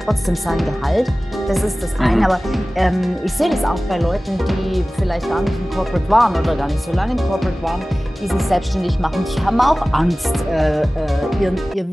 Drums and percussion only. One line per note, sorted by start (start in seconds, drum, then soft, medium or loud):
0.01 cross-stick medium
0.01 closed hi-hat soft
0.01 cabasa soft
0.11 kick loud
0.11 closed hi-hat medium
0.11 tambourine medium
0.11 cabasa soft
0.25 cross-stick medium
0.25 snare soft
0.25 closed hi-hat soft
0.35 open hi-hat loud
0.35 tambourine medium
0.35 cabasa medium
0.49 closed hi-hat medium
0.49 closed hi-hat soft
0.49 cabasa soft
0.59 kick loud
0.59 snare loud
0.59 closed hi-hat medium
0.59 tambourine medium
0.59 cabasa soft
0.74 closed hi-hat soft
0.84 open hi-hat medium
0.84 tambourine medium
0.84 cabasa medium
0.98 closed hi-hat medium
0.98 cabasa soft
1.08 kick loud
1.08 cross-stick medium
1.08 closed hi-hat medium
1.08 tambourine medium
1.08 cabasa soft
1.23 closed hi-hat soft
1.32 open hi-hat loud
1.32 tambourine medium
1.32 cabasa medium
1.47 closed hi-hat soft
1.47 cabasa soft
1.56 kick loud
1.56 snare loud
1.56 closed hi-hat medium
1.56 open hi-hat medium
1.56 cabasa soft
1.81 open hi-hat medium
1.81 tambourine medium
1.81 cabasa medium
1.96 cross-stick medium
1.96 cabasa medium
2.06 kick loud
2.06 closed hi-hat medium
2.06 tambourine medium
2.06 cabasa soft
2.20 cross-stick medium
2.20 closed hi-hat soft
2.30 snare loud
2.30 open hi-hat loud
2.30 open hi-hat medium
2.30 cabasa medium
2.44 closed hi-hat medium
2.44 cabasa soft
2.54 kick loud
2.54 snare loud
2.54 closed hi-hat medium
2.54 tambourine medium
2.54 cabasa soft
2.69 closed hi-hat soft
2.78 snare soft
2.78 open hi-hat medium
2.78 tambourine medium
2.78 cabasa medium
2.93 closed hi-hat medium
2.93 cabasa soft
3.03 cross-stick medium
3.03 closed hi-hat medium
3.03 tambourine medium
3.03 cabasa soft
3.18 closed hi-hat soft
3.28 snare loud
3.28 open hi-hat loud
3.28 open hi-hat medium
3.28 cabasa medium
3.42 closed hi-hat soft
3.42 cabasa soft
3.51 snare loud
3.51 closed hi-hat medium
3.51 tambourine medium
3.51 cabasa soft
3.66 closed hi-hat soft
3.76 open hi-hat medium
3.76 cabasa medium
3.91 cross-stick medium
3.91 closed hi-hat soft
3.91 cabasa soft
4.01 kick loud
4.01 closed hi-hat medium
4.01 crash medium
4.01 tambourine medium
4.01 cabasa soft
4.15 cross-stick medium
4.15 snare soft
4.15 closed hi-hat soft
4.25 open hi-hat loud
4.25 tambourine medium
4.25 cabasa medium
4.40 closed hi-hat medium
4.40 closed hi-hat soft
4.40 cabasa soft
4.49 kick loud
4.49 snare loud
4.49 closed hi-hat medium
4.49 tambourine medium
4.49 cabasa soft
4.64 closed hi-hat soft
4.74 open hi-hat loud
4.74 tambourine medium
4.74 cabasa medium
4.88 closed hi-hat medium
4.88 cabasa soft
4.98 kick loud
4.98 cross-stick medium
4.98 closed hi-hat medium
4.98 tambourine medium
4.98 cabasa soft
5.13 closed hi-hat soft
5.23 open hi-hat loud
5.23 tambourine medium
5.23 cabasa medium
5.37 closed hi-hat soft
5.37 cabasa soft
5.47 kick loud
5.47 snare loud
5.47 closed hi-hat medium
5.47 open hi-hat medium
5.47 cabasa soft
5.72 snare soft
5.72 open hi-hat medium
5.72 tambourine medium
5.72 cabasa medium
5.86 cross-stick medium
5.86 cabasa soft
5.96 kick loud
5.96 closed hi-hat medium
5.96 tambourine medium
5.96 cabasa soft
6.10 cross-stick medium
6.10 closed hi-hat soft
6.20 open hi-hat loud
6.20 tambourine medium
6.20 cabasa medium
6.35 closed hi-hat medium
6.35 cabasa soft
6.44 kick loud
6.44 snare loud
6.44 closed hi-hat medium
6.44 tambourine medium
6.44 cabasa soft
6.59 closed hi-hat soft
6.69 open hi-hat loud
6.69 tambourine medium
6.69 cabasa medium
6.84 closed hi-hat medium
6.84 cabasa soft
6.94 kick loud
6.94 cross-stick medium
6.94 closed hi-hat medium
6.94 tambourine medium
6.94 cabasa soft
7.08 closed hi-hat soft
7.18 open hi-hat loud
7.18 tambourine medium
7.18 cabasa medium
7.32 closed hi-hat soft
7.32 cabasa soft
7.42 kick loud
7.42 snare loud
7.42 closed hi-hat medium
7.42 tambourine medium
7.42 cabasa soft
7.57 closed hi-hat soft
7.67 snare medium
7.67 open hi-hat loud
7.67 tambourine medium
7.67 cabasa medium
7.81 cross-stick medium
7.81 closed hi-hat soft
7.81 cabasa soft
7.91 kick loud
7.91 closed hi-hat medium
7.91 tambourine medium
7.91 cabasa soft
8.06 cross-stick medium
8.06 snare soft
8.06 closed hi-hat soft
8.16 open hi-hat loud
8.16 tambourine medium
8.16 cabasa medium
8.30 closed hi-hat medium
8.30 closed hi-hat soft
8.30 cabasa soft
8.39 kick loud
8.39 snare loud
8.39 closed hi-hat medium
8.39 tambourine medium
8.39 cabasa soft
8.54 closed hi-hat soft
8.64 open hi-hat loud
8.64 tambourine medium
8.64 cabasa medium
8.79 closed hi-hat medium
8.79 cabasa soft
8.89 kick loud
8.89 cross-stick medium
8.89 closed hi-hat medium
8.89 tambourine medium
8.89 cabasa soft
9.03 closed hi-hat soft
9.13 open hi-hat loud
9.13 tambourine medium
9.13 cabasa medium
9.27 closed hi-hat soft
9.27 cabasa soft
9.37 kick loud
9.37 snare loud
9.37 closed hi-hat medium
9.37 open hi-hat medium
9.37 cabasa soft
9.62 snare soft
9.62 open hi-hat loud
9.62 tambourine medium
9.62 cabasa medium
9.76 cross-stick medium
9.76 cabasa soft
9.86 kick loud
9.86 closed hi-hat medium
9.86 tambourine medium
9.86 cabasa soft
10.00 cross-stick medium
10.00 closed hi-hat soft
10.10 open hi-hat loud
10.10 tambourine medium
10.10 cabasa medium
10.25 closed hi-hat medium
10.25 cabasa soft
10.34 kick loud
10.34 snare loud
10.34 closed hi-hat medium
10.34 tambourine medium
10.34 cabasa soft
10.49 closed hi-hat soft
10.59 open hi-hat loud
10.59 tambourine medium
10.59 cabasa medium
10.74 closed hi-hat soft
10.74 cabasa soft
10.84 kick loud
10.84 cross-stick medium
10.84 closed hi-hat medium
10.84 tambourine medium
10.84 cabasa soft
10.98 closed hi-hat soft
11.08 open hi-hat loud
11.08 tambourine medium
11.08 cabasa medium
11.22 closed hi-hat soft
11.22 cabasa soft
11.32 kick loud
11.32 snare loud
11.32 closed hi-hat medium
11.32 tambourine medium
11.32 cabasa soft
11.47 closed hi-hat soft
11.57 snare medium
11.57 open hi-hat loud
11.57 tambourine medium
11.57 cabasa medium
11.71 cross-stick medium
11.71 closed hi-hat soft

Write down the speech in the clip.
trotzdem sein Gehalt. Das ist das eine. Mhm. Aber ähm, ich sehe das auch bei Leuten, die vielleicht gar nicht in Corporate waren oder gar nicht so lange in Corporate waren, die sich selbstständig machen. Die haben auch Angst, äh, äh, ihr, ihr